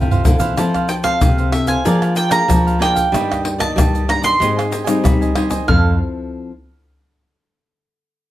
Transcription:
Already playing: nylon-string guitar C3 C4 E4 A4
0.11 trombone F4, cavaquinho A4 C5 F5, surdo, pandeiro, shaker
0.25 nylon-string guitar D3 C4 E4 A4, cavaquinho E4 A4 C5 F5, pandeiro, shaker, surdo
0.39 nylon-string guitar E3, cavaquinho A4 C5 F5, pandeiro, shaker, surdo
0.57 nylon-string guitar F3 C4 E4 A4, cavaquinho E4 A4 C5 F5, pandeiro, tamborim, shaker, surdo
0.74 cavaquinho A4 C5 F5, pandeiro, tamborim, shaker, surdo
0.89 mandolin G5, pandeiro, shaker
1.04 nylon-string guitar C4 A4, cavaquinho A4 C5 F5, mandolin F5, pandeiro, tamborim, shaker, surdo
1.21 nylon-string guitar C3, pandeiro, tamborim, shaker, surdo
1.38 cavaquinho A4 C5 F5, pandeiro, shaker
1.52 nylon-string guitar C4 E4 A4, mandolin E5, muted cavaquinho stroke, pandeiro, tamborim
1.67 cavaquinho A4 C5 F5, mandolin G#5, pandeiro, shaker, surdo
1.85 nylon-string guitar F3 A#3 D4 G#4, cavaquinho G#4 A#4 D5 F5, pandeiro, shaker, surdo
2.02 cavaquinho A#4 D5 F5, pandeiro, tamborim, shaker
2.15 cavaquinho G#4 A#4 D5 F5, mandolin G5, pandeiro, shaker
2.29 nylon-string guitar A#3 D4 G#4, cavaquinho A#4 D5 F5, mandolin A#5, pandeiro, tamborim, shaker
2.48 nylon-string guitar F3, pandeiro, tamborim, shaker, surdo
2.65 cavaquinho A#4 D5 F5, pandeiro, shaker
2.79 nylon-string guitar A#3 D4 G#4, cavaquinho G#4 A#4 D5 F5, mandolin G5, pandeiro, tamborim, surdo
2.95 cavaquinho A#4 D5 F5, pandeiro, shaker, surdo
3.12 nylon-string guitar G2 D#3 G3 A#3 D4, cavaquinho D4 G4 D5 D#5, pandeiro, tamborim, shaker, surdo
3.29 cavaquinho G4 D5 D#5, pandeiro, tamborim, shaker, surdo
3.44 muted cavaquinho stroke, pandeiro
3.58 nylon-string guitar D#3 A#3, cavaquinho G4 D5 D#5, mandolin A5, pandeiro, tamborim, shaker, surdo
3.76 nylon-string guitar G2 G3, pandeiro, tamborim, shaker, surdo
3.93 cavaquinho G4 D5 D#5, pandeiro, shaker
4.08 nylon-string guitar D#3 A#3 D4, mandolin A#5, muted cavaquinho stroke, pandeiro, tamborim
4.22 cavaquinho G4 D5 D#5, mandolin C6, pandeiro, shaker, surdo
4.40 nylon-string guitar G#2 G#3 C4 D#4, cavaquinho G4 C5 D#5 G#5, pandeiro, shaker, surdo
4.56 cavaquinho C5 D#5 G#5, pandeiro, tamborim, shaker
4.70 cavaquinho G4 C5 D#5 G#5, pandeiro, shaker
4.84 nylon-string guitar G3 C4 D#4, cavaquinho C5 D#5 G#5, pandeiro, tamborim, shaker
5.04 nylon-string guitar D#3 G3, pandeiro, tamborim, shaker, surdo
5.21 cavaquinho C5 D#5 G#5, pandeiro, shaker
5.35 nylon-string guitar G3 C4 D#4, cavaquinho G4 C5 D#5 G#5, pandeiro, tamborim, surdo
5.50 cavaquinho C5 D#5 G#5, pandeiro, shaker, surdo
5.67 nylon-string guitar F2 F3 C4 E4 A4, cavaquinho E4 A4 C5 F5, trombone A4, mandolin F6, surdo

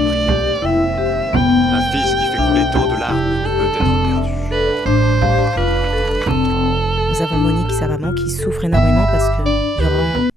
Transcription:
Already playing: upright bass B1, vibraphone D4, soprano saxophone D5
0.28 vibraphone G4, frame drum
0.62 upright bass F1, vibraphone E4, soprano saxophone E5, celesta G5
0.98 vibraphone G4
1.33 upright bass F1, vibraphone B3, soprano saxophone G5, frame drum
2.03 vibraphone G4
2.38 upright bass B1, vibraphone D4, celesta E5
2.63 celesta G5
2.74 vibraphone G4, frame drum
2.85 celesta A5
3.08 upright bass F1, vibraphone E4, soprano saxophone G4
3.44 vibraphone G4, soprano saxophone A4
3.80 upright bass F1, vibraphone C4, frame drum
4.17 celesta E5
4.51 vibraphone A4, soprano saxophone B4
4.86 upright bass A1, vibraphone D4, soprano saxophone C5
5.21 vibraphone G4, celesta F5, frame drum
5.56 upright bass F1, vibraphone F4, soprano saxophone B4
5.93 vibraphone A4
6.26 upright bass F1, vibraphone C4, soprano saxophone A4, frame drum
6.98 vibraphone A4
7.32 upright bass A1, vibraphone D4
7.68 vibraphone G4
8.03 upright bass F1, vibraphone F4
8.38 vibraphone A4, frame drum
8.72 upright bass G1, vibraphone B3, soprano saxophone E5, celesta G5, frame drum
8.96 celesta B5
9.08 vibraphone G4
9.21 celesta D6
9.43 vibraphone D4, soprano saxophone D5
9.78 upright bass D2, vibraphone G4, soprano saxophone B4
10.13 vibraphone B3, frame drum

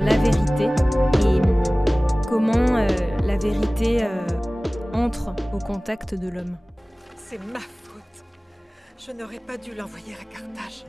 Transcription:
Already playing: sub bass D1, ambient pad D3 D4 C5 F#5 A5, felt piano C4 F#4 A4, synth texture A5
0.11 sub bass F#1, snare
0.25 closed hi-hat
0.33 sub bass D1, kick, closed hi-hat, low bongo, cabasa
0.47 closed hi-hat
0.75 sub bass F#1, felt piano C4 F#4 C5, kick, closed hi-hat, cabasa
0.92 sub bass F#1, closed hi-hat
1.13 kick, snare, low bongo
1.20 sub bass C2, felt piano C4 F#4, closed hi-hat, cabasa
1.24 felt piano A4
1.40 sub bass G1, felt piano A#3 F4, kick
1.45 ambient pad G3, felt piano A4, synth texture D5
1.65 closed hi-hat
1.87 sub bass A#1, snare
2.09 sub bass G1, closed hi-hat
2.23 closed hi-hat
2.41 ambient pad A#3
2.49 felt piano A#3 F4, kick, closed hi-hat
2.53 sub bass G1
2.58 felt piano A4
2.67 closed hi-hat
2.89 ambient pad F5, kick, snare
2.97 closed hi-hat
3.15 sub bass G1, felt piano A#3 F4, kick
3.23 felt piano A4
3.41 closed hi-hat
3.63 sub bass A#1, snare
3.84 sub bass G1, closed hi-hat
3.99 closed hi-hat
4.26 felt piano A#3 F4, kick, closed hi-hat
4.30 felt piano A#4
4.43 closed hi-hat
4.64 kick, snare
4.71 felt piano A#3 F4 A4, closed hi-hat
4.94 sub bass F1, ambient pad F3, kick
5.16 ambient pad D#4, closed hi-hat
5.28 ambient pad G4
5.37 sub bass A1, snare
5.59 sub bass F1, closed hi-hat
5.74 closed hi-hat
6.03 sub bass F1, kick, closed hi-hat
6.17 closed hi-hat
6.39 kick, snare
6.47 closed hi-hat
6.69 sub bass F1, kick
6.90 closed hi-hat
7.12 sub bass A1, snare
7.34 sub bass F1, closed hi-hat
7.48 closed hi-hat
7.78 kick, closed hi-hat
7.92 closed hi-hat
8.01 sub bass F2
8.13 kick, snare
8.21 sub bass F1, closed hi-hat
8.37 sub bass C2

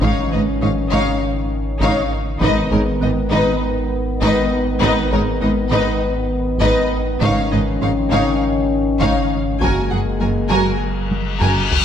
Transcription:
Already playing: sub bass G#1, french horn section D#3 C#4
0.02 double bass section G#1, cello section G#2, synth pluck C#3, viola section D#4, violin section C#5 F5, taiko
0.31 double bass section G#1, cello section G#2, synth pluck C#4, viola section D#4, violin section B4 D#5
0.61 double bass section G#1, cello section G#2, synth pluck F3, viola section D#4, violin section C#5 F5
0.91 double bass section G#1, cello section G#2, synth pluck C#3, viola section D#4, violin section C#5 F5
1.81 double bass section G#1, cello section G#2, synth pluck C#3, viola section D#4, violin section C#5 F5, taiko
2.41 double bass section G#1, sub bass G#1, cello section G#2, french horn section D#3 B3, synth pluck G#3, viola section D#4, violin section B4 D#5, taiko
2.71 double bass section G#1, cello section G#2, viola section D#4, synth pluck G#4, violin section A#4 C#5
3.01 double bass section G#1, cello section G#2, synth pluck B3, viola section D#4, violin section B4 D#5
3.31 double bass section G#1, cello section G#2, synth pluck G#3, viola section D#4, violin section B4 D#5
4.22 double bass section G#1, cello section G#2, synth pluck G#3, viola section D#4, violin section B4 D#5, taiko
4.81 double bass section G#1, cello section G#2, synth pluck G#3, viola section D#4, violin section B4 D#5, taiko
5.12 double bass section G#1, cello section G#2, viola section D#4, synth pluck G#4, violin section A#4 C#5
5.42 double bass section G#1, cello section G#2, synth pluck B3, viola section D#4, violin section B4 D#5
5.72 double bass section G#1, cello section G#2, synth pluck G#3, viola section D#4, violin section B4 D#5
6.61 double bass section G#1, cello section G#2, synth pluck G#3, viola section D#4, violin section B4 D#5, taiko
7.21 double bass section G#1, sub bass G#1, cello section G#2, synth pluck C#3, french horn section D#3 C#4, viola section D#4, violin section C#5 F5, taiko
7.52 double bass section G#1, cello section G#2, synth pluck C#4, viola section D#4, violin section B4 D#5
7.81 double bass section G#1, cello section G#2, synth pluck F3, viola section D#4, violin section C#5 F5
8.10 double bass section G#1, cello section G#2, synth pluck C#3, viola section D#4, violin section C#5 F5
9.01 double bass section G#1, cello section G#2, synth pluck C#3, viola section D#4, violin section C#5 F5, taiko
9.61 double bass section F#1, sub bass F#1, cello section F#2, synth pluck F#3, french horn section G#3 A#3, viola section F#4, violin section A#4 G#5, taiko, reverse cymbal
9.90 double bass section F#1, cello section F#2, synth pluck F#4, viola section F#4, violin section G#4 F#5
10.20 double bass section F#1, cello section F#2, synth pluck A#3, viola section F#4, violin section A#4 G#5
10.50 double bass section F#1, cello section F#2, synth pluck F#3, viola section F#4, violin section A#4 G#5
11.11 taiko high
11.40 double bass section F#1, cello section F#2, synth pluck F#3, viola section F#4, violin section A#4 G#5, taiko low-mid
11.71 taiko low

